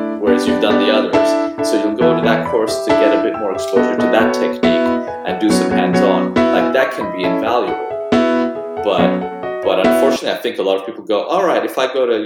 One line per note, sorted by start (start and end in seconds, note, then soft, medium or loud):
0.00 0.11 A3 medium
0.00 0.11 D4 medium
0.00 0.12 E4 medium
0.00 0.12 D5 medium
0.27 0.41 B3 medium
0.27 0.42 D4 medium
0.27 0.42 G4 medium
0.27 0.41 D5 medium
0.47 0.62 B3 medium
0.47 0.62 D4 medium
0.47 0.63 G4 medium
0.47 0.63 D5 medium
0.70 0.99 B3 medium
0.70 0.99 D4 medium
0.70 0.99 G4 medium
0.70 1.00 D5 loud
1.13 1.43 D4 loud
1.13 1.43 E4 loud
1.13 1.43 A4 loud
1.13 1.43 E5 loud
1.58 1.87 D4 medium
1.58 1.87 E4 medium
1.58 1.87 A4 medium
1.58 1.87 E5 medium
2.01 2.15 E3 medium
2.01 2.15 B3 medium
2.01 2.16 E4 medium
2.01 2.16 A4 medium
2.01 2.16 E5 medium
2.22 2.37 E3 medium
2.22 2.38 B3 medium
2.22 2.38 E4 medium
2.22 2.37 A4 medium
2.22 2.38 C#5 medium
2.45 2.66 D5 medium
2.45 2.66 B5 medium
2.67 3.09 G4 medium
2.67 2.89 E5 medium
2.89 3.18 D4 loud
2.89 3.18 E4 loud
2.89 3.18 A4 loud
2.89 3.18 E5 loud
3.34 3.54 G5 medium
3.34 3.54 E6 medium
3.55 3.96 G4 medium
3.55 3.96 E5 medium
3.76 3.90 B3 medium
3.76 3.91 F#4 medium
3.76 3.91 A4 medium
3.76 3.90 D#5 medium
3.98 4.12 B3 medium
3.98 4.12 F#4 medium
3.98 4.13 A4 medium
3.98 4.13 D#5 medium
4.20 4.48 B3 medium
4.20 4.49 F#4 medium
4.20 4.49 A4 medium
4.20 4.49 C#5 loud
4.63 4.92 B3 loud
4.63 4.92 E4 loud
4.63 4.92 F#4 loud
4.63 4.85 E5 loud
4.86 5.06 D#5 medium
4.86 5.06 B5 medium
5.07 5.28 B4 medium
5.07 5.27 G#5 medium
5.28 5.69 A4 medium
5.28 5.69 F#5 medium
5.49 5.64 F#3 medium
5.49 5.64 B3 medium
5.49 5.64 C#4 medium
5.49 5.64 F#4 medium
5.49 5.64 C#5 medium
5.71 5.85 F#3 medium
5.71 5.86 B3 medium
5.71 5.86 C#4 medium
5.71 5.86 F#4 medium
5.71 5.86 C#5 medium
5.93 6.22 F#3 medium
5.93 6.22 B3 medium
5.93 6.22 C#4 medium
5.93 6.23 F#4 medium
5.93 6.23 C#5 loud
6.36 6.65 B3 loud
6.36 6.65 E4 loud
6.36 6.65 F#4 loud
6.36 6.59 E5 loud
6.59 6.79 G#5 medium
6.59 6.79 E6 medium
6.79 7.01 E5 medium
6.79 7.00 C#6 medium
7.01 7.43 D#5 medium
7.01 7.43 B5 medium
7.23 7.38 C#4 medium
7.23 7.38 E4 medium
7.23 7.38 A4 medium
7.23 7.38 E5 loud
7.47 7.67 B4 medium
7.47 7.67 G#5 medium
7.68 7.89 A4 medium
7.68 7.88 F#5 medium
7.90 8.31 G#4 medium
7.90 8.12 E5 medium
8.12 8.40 B3 loud
8.12 8.41 E4 loud
8.12 8.41 F#4 loud
8.12 8.41 E5 loud
8.55 8.76 G#4 medium
8.55 8.75 E5 medium
8.77 9.18 A4 medium
8.77 9.18 F#5 medium
8.98 9.12 F#3 medium
8.98 9.12 B3 medium
8.98 9.13 C#4 medium
8.98 9.13 F#4 medium
8.98 9.13 C#5 medium
9.21 9.41 A4 medium
9.21 9.41 F#5 medium
9.43 9.63 F#4 medium
9.43 9.63 D#5 medium
9.63 9.83 E4 medium
9.63 10.04 C#5 medium
9.84 10.13 B3 loud
9.84 10.14 E4 loud
9.84 10.14 F#4 loud
9.84 10.14 E5 loud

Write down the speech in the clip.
whereas you've done the others. So you'll go to that course to get a bit more exposure to that technique and do some hands-on. Like that can be invaluable. But but unfortunately, I think a lot of people go, all right, if I go to